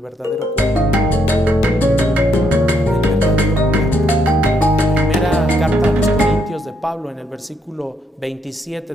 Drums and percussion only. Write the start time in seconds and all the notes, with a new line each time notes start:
0.58 high bongo, high conga, high timbale, claves, maracas
0.76 high conga, maracas
0.93 high bongo, high conga, high timbale, claves, maracas
1.11 high conga, maracas
1.28 high bongo, high conga, high timbale, maracas
1.46 high conga, high timbale, maracas
1.63 high bongo, low bongo, high conga, high timbale, claves, maracas
1.81 maracas
1.98 high bongo, high conga, high timbale, maracas
2.16 high conga, high timbale, claves, maracas
2.33 high bongo, high conga, maracas
2.51 high bongo, high conga, high timbale, maracas
2.68 high bongo, high timbale, claves, maracas
2.85 high bongo, high conga, maracas
3.03 high bongo, low bongo, high conga, high timbale, maracas
3.21 high bongo, high conga, high timbale, maracas
3.38 high bongo, high conga, high timbale, claves, maracas
3.56 high conga, maracas
3.73 high bongo, high conga, high timbale, claves, maracas
3.92 high conga, maracas
4.09 high bongo, high conga, high timbale, maracas
4.26 high conga, high timbale, maracas
4.43 high bongo, low bongo, high conga, high timbale, claves, maracas
4.62 maracas
4.79 high bongo, high conga, high timbale, maracas
4.96 high conga, high timbale, claves, maracas
5.14 high bongo, high conga, high timbale, maracas
5.25 high timbale
5.32 high bongo, high conga, maracas
5.37 high timbale
5.49 low bongo, high conga, high timbale, claves, maracas
5.67 high conga, maracas
5.72 low timbale
5.84 low bongo, high conga, low timbale, maracas
5.96 low timbale
6.02 low bongo, high conga, maracas
6.08 low timbale
6.19 low bongo, low conga, low timbale, claves, maracas